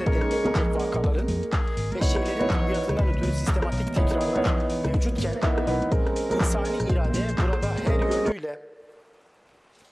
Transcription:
Already playing: analog synth pad A#3 G#4, muted trumpet C#5
0.06 fingered electric bass A#1, felt piano G#3 A#3 C#4 A#4, analog synth pad A#4, kick, closed hi-hat
0.21 cross-stick, closed hi-hat
0.31 open hi-hat
0.45 felt piano G#3 A#3 C#4 A#4, closed hi-hat, high conga
0.55 kick, clap, closed hi-hat, low conga
0.79 open hi-hat
0.94 fingered electric bass A#1, closed hi-hat
1.04 kick, closed hi-hat
1.19 closed hi-hat, high conga
1.28 fingered electric bass F2, open hi-hat, high conga
1.43 closed hi-hat
1.52 muted trumpet G#4, kick, clap, closed hi-hat
1.67 closed hi-hat
1.77 fingered electric bass G#1, open hi-hat
1.92 muted trumpet A#4, closed hi-hat, high conga
2.01 fingered electric bass C#2, analog synth pad E3 B3 C#5 D#5, felt piano B3 D#4 E4 C#5, muted trumpet C#5, kick, closed hi-hat
2.16 cross-stick, closed hi-hat
2.26 open hi-hat
2.40 felt piano B3 D#4 E4 C#5, closed hi-hat, high conga
2.50 kick, clap, closed hi-hat, low conga
2.75 open hi-hat
2.89 fingered electric bass C#2, cross-stick, closed hi-hat
2.99 fingered electric bass C#2, muted trumpet B4, kick, closed hi-hat
3.14 closed hi-hat, high conga
3.23 fingered electric bass C#2, open hi-hat, high conga
3.38 closed hi-hat
3.48 fingered electric bass C#2, muted trumpet A#4, kick, clap, closed hi-hat
3.63 cross-stick, closed hi-hat
3.72 fingered electric bass B1, open hi-hat
3.87 closed hi-hat, high conga
3.96 fingered electric bass C#2, felt piano B3 D#4 E4 C#5, muted trumpet G#4, kick, closed hi-hat
4.11 cross-stick, closed hi-hat
4.21 open hi-hat
4.35 felt piano B3 D#4 E4 C#5, closed hi-hat, high conga
4.45 kick, clap, closed hi-hat, low conga
4.60 closed hi-hat
4.70 open hi-hat
4.85 fingered electric bass C#2, cross-stick, closed hi-hat
4.94 kick, closed hi-hat, swell
5.09 closed hi-hat, high conga
5.18 fingered electric bass G#1, open hi-hat, high conga
5.33 closed hi-hat
5.42 felt piano B3 D#4 E4 E5, kick, clap, closed hi-hat
5.58 cross-stick, closed hi-hat
5.67 fingered electric bass B1, felt piano B3 D#4 E4 B4, open hi-hat
5.81 closed hi-hat, high conga
5.91 fingered electric bass A#1, felt piano G#3 C4 C#4 A#4, analog synth pad A#3 G#4 C6, muted trumpet A#4, kick, closed hi-hat, shaker
6.07 cross-stick, closed hi-hat
6.16 open hi-hat, shaker
6.30 felt piano G#3 C4 C#4 A#4, closed hi-hat, high conga, shaker
6.40 kick, clap, closed hi-hat, low conga, shaker
6.65 open hi-hat, shaker
6.80 fingered electric bass A#1, cross-stick, closed hi-hat, shaker
6.89 fingered electric bass A#1, muted trumpet C5, kick, closed hi-hat, shaker
7.04 closed hi-hat, high conga
7.14 fingered electric bass A#1, open hi-hat, high conga, shaker
7.29 closed hi-hat, shaker
7.38 fingered electric bass A#1, kick, clap, closed hi-hat, shaker
7.53 cross-stick, closed hi-hat
7.62 fingered electric bass G#1, open hi-hat, shaker
7.77 closed hi-hat, high conga, shaker
7.86 fingered electric bass A#1, felt piano G#3 C4 C#4 A#4, muted trumpet D#5, kick, closed hi-hat, shaker
8.02 cross-stick, closed hi-hat
8.11 open hi-hat, shaker
8.25 felt piano G#3 A#3 C#4 A#4, muted trumpet C#5, closed hi-hat, high conga, shaker

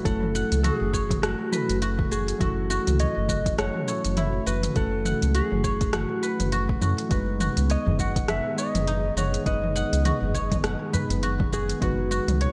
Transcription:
Already playing: analog synth pad E3 A3 F#4, synth keys F#3 C#4 E4 A4, guzheng E4 F#4 C#5, singing bowl F#4
0.03 analog synth bass F#1, synth keys F#3 A3 C#4 E4, electric slide guitar A4, guzheng F#5, kick, closed hi-hat, shaker
0.23 mid tom
0.35 guzheng F#5, shaker
0.52 analog synth bass C#2, closed hi-hat, shaker
0.63 guzheng F#4, electric slide guitar A4, closed hi-hat, mid tom, shaker
0.74 electric slide guitar G#4
0.81 analog synth bass F#1
0.93 guzheng C#5, kick, shaker
1.10 kick, closed hi-hat, mid tom, shaker
1.22 analog synth bass F#1, electric slide guitar F#4, guzheng F#5, cross-stick, closed hi-hat, shaker
1.50 synth keys F#3 C#4 E4 A4, guzheng B4, mid tom, shaker
1.69 analog synth bass F#1, closed hi-hat, shaker
1.82 guzheng F#4, closed hi-hat, shaker
1.99 kick, mid tom
2.11 analog synth bass F#1, guzheng F#4, electric slide guitar G#4, shaker
2.28 closed hi-hat, shaker
2.38 analog synth bass F#1, synth keys F#3 C#4 E4, electric slide guitar F#4, guzheng F#4, kick, closed hi-hat, mid tom, shaker
2.42 synth keys A4
2.70 guzheng F#4, shaker
2.87 analog synth bass C#2, closed hi-hat, mid tom, shaker
3.00 guzheng C#5, electric slide guitar D#5, closed hi-hat, shaker
3.17 analog synth bass F#1
3.29 guzheng F#4, kick, mid tom, shaker
3.46 kick, closed hi-hat, shaker
3.58 analog synth bass F#1, electric slide guitar C#5, guzheng F#5, cross-stick, closed hi-hat, shaker
3.76 mid tom
3.85 synth keys F#3 C#4 E4, guzheng C#5, shaker
3.89 synth keys A4
4.05 analog synth bass F#1, closed hi-hat, shaker
4.17 guzheng E4, closed hi-hat, mid tom, shaker
4.46 analog synth bass F#1, guzheng F#4, electric slide guitar B4, shaker
4.63 closed hi-hat, mid tom, shaker
4.73 analog synth bass F#1, synth keys F#3 A3 C#4 E4, electric slide guitar A4, guzheng F#5, kick, closed hi-hat, shaker
5.05 guzheng F#5, mid tom, shaker
5.22 analog synth bass C#2, closed hi-hat, shaker
5.35 guzheng F#4, electric slide guitar G#4, closed hi-hat, shaker
5.52 analog synth bass F#1, mid tom
5.64 guzheng C#5, kick, shaker
5.81 kick, closed hi-hat, shaker
5.93 analog synth bass F#1, electric slide guitar F#4, guzheng F#5, cross-stick, closed hi-hat, mid tom, shaker
6.23 guzheng B4, shaker
6.40 analog synth bass F#1, closed hi-hat, mid tom, shaker
6.52 guzheng F#4, closed hi-hat, shaker
6.69 kick
6.80 analog synth bass F#2, synth keys F#3 C#4 E4 A4, guzheng F#4, mid tom, shaker
6.98 closed hi-hat, shaker
7.08 analog synth bass F#1, analog synth pad D#3 B3 G#4, synth keys G#3 B3 D#4, guzheng F#4, kick, closed hi-hat, shaker
7.13 synth keys B4
7.40 guzheng F#4, mid tom, shaker
7.57 analog synth bass C#2, closed hi-hat, shaker
7.70 guzheng C#5, electric slide guitar D#5, closed hi-hat, shaker
7.87 analog synth bass F#1, mid tom, udu
7.99 guzheng F#4, electric slide guitar F#5, kick, shaker
8.16 kick, closed hi-hat, shaker
8.28 analog synth bass F#1, electric slide guitar E5, guzheng F#5, cross-stick, closed hi-hat, mid tom, shaker
8.56 synth keys G#3 B3 D#4 B4, guzheng C#5, electric slide guitar D#5, shaker
8.75 analog synth bass F#1, closed hi-hat, mid tom, shaker
8.87 guzheng D#4, closed hi-hat, shaker
9.16 analog synth bass F#1, guzheng F#4, electric slide guitar C#5, mid tom, shaker
9.34 closed hi-hat, shaker
9.44 analog synth bass F#1, synth keys G#3 B3 D#4 B4, electric slide guitar D#5, guzheng F#5, kick, closed hi-hat, shaker
9.64 mid tom
9.76 guzheng F#5, shaker
9.93 analog synth bass C#2, closed hi-hat, shaker
10.05 guzheng F#4, closed hi-hat, mid tom, shaker
10.22 analog synth bass F#1, udu
10.34 guzheng C#5, kick, shaker
10.51 kick, closed hi-hat, mid tom, shaker
10.64 analog synth bass F#1, guzheng F#5, cross-stick, closed hi-hat, shaker
10.91 synth keys G#3 B3 D#4, guzheng B4, mid tom, udu, shaker
10.95 synth keys B4
11.10 analog synth bass F#1, closed hi-hat, shaker
11.23 guzheng F#4, closed hi-hat, shaker
11.40 kick, mid tom
11.52 analog synth bass F#1, guzheng F#4, electric slide guitar G#4, shaker
11.69 closed hi-hat, shaker
11.79 analog synth bass F#1, synth keys G#3 B3 D#4, guzheng F#4, analog synth pad F#4, kick, closed hi-hat, mid tom, shaker
11.83 electric slide guitar F#4, synth keys B4
12.11 guzheng F#4, shaker
12.28 analog synth bass C#2, closed hi-hat, mid tom, shaker
12.41 guzheng C#5, electric slide guitar C#5, closed hi-hat, shaker

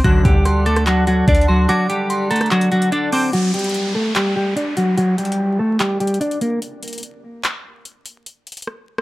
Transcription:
0.04 analog polysynth A1 F#2 D3, 808-style bass D2, accordion D3 D4 A4 F#5, clean electric guitar F#3 F#4, synth bell F#6, kick, closed hi-hat
0.25 808-style bass D2, clean electric guitar G3 G4, kick, closed hi-hat
0.45 synth bell C6, cross-stick, closed hi-hat
0.66 clean electric guitar A3 A4, synth bell D6, closed hi-hat
0.76 cross-stick, closed hi-hat
0.86 clean electric guitar F#3 F#4, clap, closed hi-hat
1.07 clean electric guitar F#3 F#4, closed hi-hat
1.28 808-style bass D2, clean electric guitar D4 D5, kick, closed hi-hat
1.35 closed hi-hat
1.41 closed hi-hat
1.48 clean electric guitar F#3 F#4, synth bell C6
1.69 clean electric guitar F#3 F#4, synth bell D6, closed hi-hat
1.89 clean electric guitar G3 G4, closed hi-hat
2.10 synth bell C6, closed hi-hat
2.31 clean electric guitar A3 A4, synth bell A#5, closed hi-hat
2.36 closed hi-hat
2.41 cross-stick, closed hi-hat
2.46 closed hi-hat
2.51 clean electric guitar F#3 F#4, clap, closed hi-hat
2.61 closed hi-hat
2.72 clean electric guitar F#3 F#4, closed hi-hat
2.82 closed hi-hat
2.92 clean electric guitar D4 D5, closed hi-hat
3.12 clean electric guitar C4 C5, synth bell D6, open hi-hat
3.33 clean electric guitar F#3 F#4, closed hi-hat, downlifter
3.54 clean electric guitar G3 G4, closed hi-hat
3.59 closed hi-hat
3.64 closed hi-hat
3.69 closed hi-hat
3.74 closed hi-hat
3.95 clean electric guitar A3 A4
4.15 clean electric guitar G3 G4, clap, closed hi-hat
4.36 clean electric guitar G3 G4
4.56 clean electric guitar D4 D5, closed hi-hat
4.77 clean electric guitar F#3 F#4, closed hi-hat
4.97 clean electric guitar F#3 F#4, closed hi-hat
5.18 clean electric guitar G3 G4, closed hi-hat
5.25 closed hi-hat
5.32 closed hi-hat
5.59 clean electric guitar A3 A4
5.80 clean electric guitar G3 G4, clap, closed hi-hat
6.00 clean electric guitar G3 G4, closed hi-hat
6.07 closed hi-hat
6.14 closed hi-hat
6.21 clean electric guitar D4 D5, closed hi-hat
6.31 closed hi-hat
6.41 clean electric guitar A#3 A#4, closed hi-hat
6.62 closed hi-hat
6.83 closed hi-hat
6.88 closed hi-hat
6.93 closed hi-hat
6.98 closed hi-hat
7.03 closed hi-hat
7.44 clap, closed hi-hat
7.85 closed hi-hat
8.06 closed hi-hat
8.26 closed hi-hat
8.47 closed hi-hat
8.52 closed hi-hat
8.57 closed hi-hat
8.62 closed hi-hat
8.67 cross-stick
8.98 cross-stick

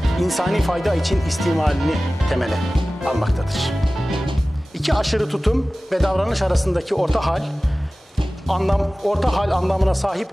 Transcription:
Already playing: french horn section C3 G3 A#3 E4
0.03 picked electric bass E2, clean electric guitar C4 E4 A#4, kick, closed hi-hat, muted conga
0.17 muted clean electric guitar stroke
0.30 clean electric guitar C4 E4 A#4, open hi-hat, muted conga
0.44 picked electric bass E3, clean electric guitar C4 E4 A#4, high conga
0.57 muted clean electric guitar stroke, kick, snare, closed hi-hat, muted conga
0.72 muted clean electric guitar stroke
0.85 picked electric bass E2, open hi-hat, low conga
0.99 muted clean electric guitar stroke
1.12 picked electric bass E2, kick, closed hi-hat, muted conga, high conga, low conga
1.26 muted clean electric guitar stroke
1.38 picked electric bass G2, clean electric guitar C4 E4 A#4, open hi-hat, muted conga, high conga
1.53 muted clean electric guitar stroke
1.66 picked electric bass E2, muted clean electric guitar stroke, kick, snare, closed hi-hat, muted conga
1.80 clean electric guitar C4 E4 A#4
1.93 picked electric bass F2, french horn section F3 A3 D4, clean electric guitar C4 D4 B4, open hi-hat, muted conga, high conga
2.08 muted clean electric guitar stroke
2.20 picked electric bass F2, clean electric guitar C4 D4 A4, horn section F4 A4 C5, kick, closed hi-hat, muted conga
2.35 muted clean electric guitar stroke
2.47 picked electric bass F2, clean electric guitar C4 D4 A4, open hi-hat, muted conga
2.60 clean electric guitar C4 D4 A4, high conga
2.73 picked electric bass F3, muted clean electric guitar stroke, kick, snare, closed hi-hat, muted conga
2.88 muted clean electric guitar stroke, high conga
3.01 horn section F4 A4 C5, open hi-hat, low conga
3.15 picked electric bass A2, muted clean electric guitar stroke, low conga
3.28 picked electric bass A1, french horn section C#3 G3 A3 E4, kick, closed hi-hat, high conga, low conga
3.42 picked electric bass G1, muted clean electric guitar stroke
3.54 picked electric bass E1, clean electric guitar C#4 G4 A4, open hi-hat, muted conga, high conga
3.69 picked electric bass G1, muted clean electric guitar stroke
3.81 muted clean electric guitar stroke, kick, snare, muted conga
3.96 picked electric bass B1, clean electric guitar C#4 G4 A4
4.08 picked electric bass C2, clean electric guitar C#4 G4 B4, snare, muted conga, high conga
4.24 picked electric bass C#2, muted clean electric guitar stroke, snare
4.38 picked electric bass D2, kick, closed hi-hat
4.65 open hi-hat
4.80 picked electric bass D3
4.91 kick, snare, closed hi-hat
5.07 picked electric bass D2
5.19 picked electric bass D3, open hi-hat
5.46 picked electric bass D2, kick, closed hi-hat
5.73 open hi-hat
6.00 kick, snare, closed hi-hat
6.16 picked electric bass F2
6.28 picked electric bass C2, open hi-hat
6.43 picked electric bass C#2
6.54 picked electric bass D2, kick, closed hi-hat
6.81 open hi-hat
6.97 picked electric bass D3
7.08 kick, snare, closed hi-hat
7.24 picked electric bass D2
7.35 picked electric bass D3, open hi-hat
7.63 picked electric bass D2, kick, closed hi-hat
7.91 open hi-hat
8.17 kick, snare, closed hi-hat
8.46 picked electric bass E2, open hi-hat
8.72 kick, closed hi-hat
8.99 open hi-hat
9.15 picked electric bass E2
9.26 kick, snare, closed hi-hat
9.42 picked electric bass E1
9.53 picked electric bass E2, open hi-hat
9.80 picked electric bass C2, kick, closed hi-hat
10.08 open hi-hat

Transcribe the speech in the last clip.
insani fayda için istimalini temele almaktadır. İki aşırı tutum ve davranış arasındaki orta hal, anlam, orta hal anlamına sahip